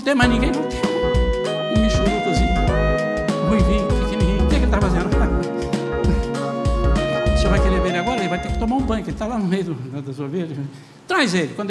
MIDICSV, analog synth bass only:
0, 0, Header, 1, 2, 480
1, 0, Start_track
1, 0, Tempo, 612245
1, 176, Time_signature, 4, 2, 24, 8
1, 9077, End_track
2, 0, Start_track
2, 0, Title_t, "Analog synth bass"
2, 0, Program_c, 0, 38
2, 178, Note_on_c, 0, 32, 121
2, 369, Note_off_c, 0, 32, 0
2, 566, Note_on_c, 0, 35, 47
2, 602, Note_off_c, 0, 35, 0
2, 803, Note_on_c, 0, 35, 54
2, 840, Note_off_c, 0, 35, 0
2, 897, Note_on_c, 0, 35, 96
2, 1015, Note_off_c, 0, 35, 0
2, 1378, Note_on_c, 0, 32, 49
2, 1437, Note_off_c, 0, 32, 0
2, 1525, Note_on_c, 0, 32, 92
2, 1598, Note_off_c, 0, 32, 0
2, 1855, Note_on_c, 0, 35, 90
2, 1974, Note_off_c, 0, 35, 0
2, 2004, Note_on_c, 0, 31, 102
2, 2078, Note_off_c, 0, 31, 0
2, 2098, Note_on_c, 0, 32, 107
2, 2289, Note_off_c, 0, 32, 0
2, 2485, Note_on_c, 0, 35, 53
2, 2522, Note_off_c, 0, 35, 0
2, 2724, Note_on_c, 0, 35, 57
2, 2761, Note_off_c, 0, 35, 0
2, 2817, Note_on_c, 0, 35, 83
2, 2935, Note_off_c, 0, 35, 0
2, 3299, Note_on_c, 0, 37, 50
2, 3358, Note_off_c, 0, 37, 0
2, 3445, Note_on_c, 0, 37, 85
2, 3519, Note_off_c, 0, 37, 0
2, 3536, Note_on_c, 0, 35, 114
2, 3728, Note_off_c, 0, 35, 0
2, 3776, Note_on_c, 0, 32, 94
2, 3894, Note_off_c, 0, 32, 0
2, 4017, Note_on_c, 0, 34, 121
2, 4209, Note_off_c, 0, 34, 0
2, 4406, Note_on_c, 0, 37, 51
2, 4442, Note_off_c, 0, 37, 0
2, 4645, Note_on_c, 0, 37, 56
2, 4682, Note_off_c, 0, 37, 0
2, 4737, Note_on_c, 0, 37, 86
2, 4855, Note_off_c, 0, 37, 0
2, 5218, Note_on_c, 0, 34, 45
2, 5277, Note_off_c, 0, 34, 0
2, 5363, Note_on_c, 0, 34, 87
2, 5438, Note_off_c, 0, 34, 0
2, 5695, Note_on_c, 0, 37, 88
2, 5814, Note_off_c, 0, 37, 0
2, 5843, Note_on_c, 0, 33, 99
2, 5917, Note_off_c, 0, 33, 0
2, 5936, Note_on_c, 0, 34, 120
2, 6128, Note_off_c, 0, 34, 0
2, 6323, Note_on_c, 0, 37, 50
2, 6361, Note_off_c, 0, 37, 0
2, 6564, Note_on_c, 0, 37, 55
2, 6601, Note_off_c, 0, 37, 0
2, 6656, Note_on_c, 0, 37, 92
2, 6774, Note_off_c, 0, 37, 0
2, 6894, Note_on_c, 0, 39, 108
2, 7013, Note_off_c, 0, 39, 0
2, 7137, Note_on_c, 0, 37, 93
2, 7255, Note_off_c, 0, 37, 0
2, 7283, Note_on_c, 0, 34, 95
2, 7357, Note_off_c, 0, 34, 0
2, 7523, Note_on_c, 0, 31, 86
2, 7597, Note_off_c, 0, 31, 0
2, 7615, Note_on_c, 0, 32, 90
2, 7734, Note_off_c, 0, 32, 0
2, 7763, Note_on_c, 0, 33, 81
2, 7838, Note_off_c, 0, 33, 0
2, 9077, End_track
0, 0, End_of_file